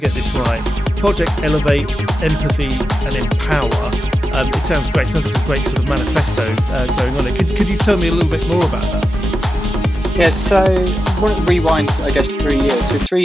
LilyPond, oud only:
\new Staff \with { instrumentName = "Oud" } { \time 4/4 \tempo 4 = 147 aes'8 r16 aes'8 r16 g'8 r16 aes'8. r16 aes'8 r16 | g'8 r16 g'8 r16 ees'8 r16 g'8. r16 aes'8 r16 | aes'8 r16 aes'8 r16 g'8 r16 aes'8. r16 aes'8 r16 | aes'8 r16 aes'8 r16 g'8 r16 ees'8. r16 des'8 r16 |
aes'8 r16 aes'8 r16 g'8 r16 aes'8. r16 aes'8 r16 | g'8 r16 g'8 r16 ees'8 r16 g'8. r16 aes'8 r16 | g'8 r16 g'8 r16 ees'8 r16 g'8. r16 aes'8 r16 | aes'8 r16 aes'8 r16 g'8 r16 ees'8. r16 des'8 r16 | }